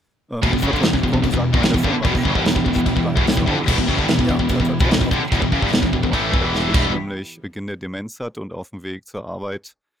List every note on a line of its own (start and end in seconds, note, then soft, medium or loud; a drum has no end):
0.43 0.53 E1 loud
0.43 0.52 E2 medium
0.43 0.52 B2 loud
0.43 6.70 E3 medium
0.43 6.71 B3 medium
0.43 6.70 E4 medium
0.43 6.70 G4 medium
0.43 kick loud
0.43 china medium
0.53 0.63 E1 medium
0.53 0.62 E2 medium
0.53 0.62 B2 medium
0.53 kick medium
0.62 0.73 F#1 medium
0.62 0.72 F#2 medium
0.62 0.73 C#3 loud
0.62 kick medium
0.73 0.83 G1 loud
0.73 0.82 G2 medium
0.73 0.83 D3 loud
0.73 kick medium
0.83 0.93 E1 medium
0.83 0.92 E2 medium
0.83 0.93 B2 medium
0.83 snare loud
0.83 china medium
0.93 1.03 E1 medium
0.93 1.03 E2 medium
0.93 1.03 B2 medium
0.93 kick medium
1.03 1.13 E1 medium
1.03 1.12 E2 medium
1.03 1.12 B2 medium
1.03 kick medium
1.13 1.23 E1 medium
1.13 1.22 E2 medium
1.13 1.23 B2 medium
1.13 kick medium
1.23 1.33 E1 medium
1.23 1.32 E2 medium
1.23 1.33 B2 medium
1.23 kick medium
1.23 china medium
1.33 1.53 E1 medium
1.33 1.50 E2 medium
1.33 1.50 B2 medium
1.33 kick medium
1.53 1.63 E1 medium
1.53 1.62 E2 medium
1.53 1.63 B2 medium
1.53 kick loud
1.63 1.74 E1 medium
1.63 1.72 E2 medium
1.63 1.72 B2 medium
1.63 snare loud
1.63 china medium
1.73 1.84 E1 medium
1.73 1.83 E2 medium
1.73 1.84 B2 medium
1.73 kick medium
1.83 1.93 G1 medium
1.83 1.94 G2 medium
1.83 1.94 D3 medium
1.83 kick medium
1.94 muted picked electric bass stroke soft
1.94 muted distorted electric guitar stroke medium
2.03 2.14 E1 medium
2.03 2.13 E2 medium
2.03 2.13 B2 loud
2.03 kick loud
2.03 china medium
2.14 2.24 E1 medium
2.14 2.23 E2 medium
2.14 2.24 B2 medium
2.14 kick medium
2.23 2.35 F#1 medium
2.23 2.33 F#2 medium
2.23 2.34 C#3 loud
2.23 kick medium
2.34 2.44 G1 loud
2.34 2.44 G2 medium
2.34 2.44 D3 loud
2.34 kick medium
2.44 2.55 E1 medium
2.44 2.54 E2 medium
2.44 2.54 B2 medium
2.44 snare loud
2.44 china medium
2.55 2.65 E1 medium
2.55 2.64 E2 medium
2.55 2.64 B2 medium
2.55 kick medium
2.65 2.76 E1 medium
2.65 2.74 E2 medium
2.65 2.74 B2 medium
2.65 kick medium
2.75 2.85 E1 medium
2.75 2.84 E2 medium
2.75 2.85 B2 medium
2.75 kick medium
2.86 2.96 E1 medium
2.86 2.94 E2 medium
2.86 2.95 B2 medium
2.86 kick medium
2.86 china medium
2.95 3.16 E1 medium
2.95 3.12 E2 medium
2.95 3.13 B2 medium
2.95 kick medium
3.16 3.26 E1 medium
3.16 3.24 E2 medium
3.16 3.25 B2 medium
3.16 kick loud
3.25 3.37 E1 medium
3.25 3.36 E2 medium
3.25 3.36 B2 medium
3.25 snare loud
3.25 china medium
3.37 3.47 E1 medium
3.37 3.46 E2 medium
3.37 3.46 B2 medium
3.37 kick medium
3.46 3.57 G1 medium
3.46 3.56 G2 medium
3.46 3.57 D3 loud
3.46 kick medium
3.56 muted distorted electric guitar stroke medium
3.56 muted picked electric bass stroke soft
3.66 3.77 E1 loud
3.66 3.77 E2 medium
3.66 3.77 B2 loud
3.66 kick loud
3.66 china medium
3.66 crash loud
3.78 3.88 E1 medium
3.78 3.87 E2 medium
3.78 3.89 B2 medium
3.78 kick medium
3.87 3.98 F#1 medium
3.87 3.97 F#2 medium
3.87 3.98 C#3 loud
3.87 kick medium
3.98 4.08 G1 loud
3.98 4.07 G2 loud
3.98 4.07 D3 loud
3.98 kick medium
4.08 4.18 E1 medium
4.08 4.17 E2 medium
4.08 4.17 B2 medium
4.08 snare loud
4.08 china medium
4.18 4.28 E1 medium
4.18 4.27 E2 medium
4.18 4.27 B2 medium
4.18 kick medium
4.28 4.39 E1 medium
4.28 4.38 E2 medium
4.28 4.38 B2 medium
4.28 kick medium
4.39 4.49 E1 medium
4.39 4.49 E2 medium
4.39 4.49 B2 medium
4.39 kick medium
4.49 4.59 E1 medium
4.49 4.59 E2 medium
4.49 4.60 B2 medium
4.49 kick medium
4.49 china medium
4.60 4.79 E1 medium
4.60 4.77 E2 medium
4.60 4.77 B2 medium
4.60 kick medium
4.80 4.90 E1 medium
4.80 4.90 E2 medium
4.80 4.90 B2 medium
4.80 kick loud
4.91 5.00 E1 medium
4.91 4.99 E2 medium
4.91 5.00 B2 medium
4.91 snare loud
4.91 china medium
5.01 5.11 E1 medium
5.01 5.11 E2 medium
5.01 5.11 B2 medium
5.01 kick medium
5.11 5.21 G1 medium
5.11 5.21 G2 medium
5.11 5.21 D3 medium
5.11 kick medium
5.21 muted picked electric bass stroke soft
5.21 muted distorted electric guitar stroke medium
5.32 5.41 E1 loud
5.32 5.41 E2 loud
5.32 5.41 B2 loud
5.32 kick loud
5.32 china medium
5.42 5.51 E1 medium
5.42 5.52 E2 medium
5.42 5.52 B2 medium
5.42 kick medium
5.52 5.62 F#1 medium
5.52 5.61 F#2 medium
5.52 5.62 C#3 loud
5.52 kick medium
5.61 5.72 G1 loud
5.61 5.71 G2 medium
5.61 5.72 D3 loud
5.61 kick medium
5.72 5.82 E1 medium
5.72 5.81 E2 medium
5.72 5.81 B2 medium
5.72 snare loud
5.72 china medium
5.82 5.92 E1 medium
5.82 5.92 E2 medium
5.82 5.92 B2 medium
5.82 kick medium
5.93 6.02 E1 medium
5.93 6.02 E2 medium
5.93 6.02 B2 medium
5.93 kick medium
6.03 6.12 E1 medium
6.03 6.13 E2 medium
6.03 6.13 B2 medium
6.03 kick medium
6.13 6.32 A1 medium
6.13 6.33 A2 loud
6.13 6.32 E3 loud
6.13 6.34 A3 loud
6.13 kick medium
6.13 china medium
6.33 6.72 E1 loud
6.33 6.72 E2 medium
6.33 6.73 B2 medium
6.33 6.74 E3 loud
6.33 kick loud
6.55 snare medium
6.73 6.93 E1 medium
6.73 6.90 E2 medium
6.73 6.91 B2 medium
6.73 6.91 E3 loud
6.73 6.94 E3 medium
6.73 6.94 B3 medium
6.73 6.94 E4 medium
6.73 6.94 G4 medium
6.73 kick loud
6.73 crash loud